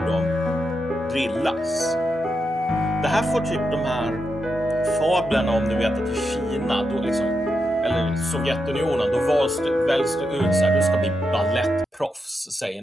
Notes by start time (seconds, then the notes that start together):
0.00 E2 C#5
0.46 B3
0.70 B4
0.90 G#4 C#5
1.35 E4
1.58 D#5
1.79 B4 E5
2.24 G#4 F#5
2.69 G#1
3.11 B3 E5
3.55 G#4 D#5
4.00 E4
4.23 C#5
4.43 B4 D#5
4.87 G#4
5.11 E5
5.31 C#2 C#5
5.75 B3
5.98 A4
6.17 G#4 B4
6.41 A4
6.61 B3 B4
6.84 C#5
7.04 E4 D#5
7.46 G#4 E5
7.90 E2
8.32 C#4 C#5
8.74 G#4 B4
9.16 C#4
9.38 A4
9.57 E4 B4
9.99 G#4
10.20 C#5
10.40 F#2 D#5
10.80 C#4
11.03 C#5
11.22 A4 D#5
11.64 E4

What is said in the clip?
de drillas. Det här får typ de här fablerna om du vet att i Kina, då liksom, eller Sovjetunionen, då väljs du, väljs du ut så här, du ska bli ballettproffs, säger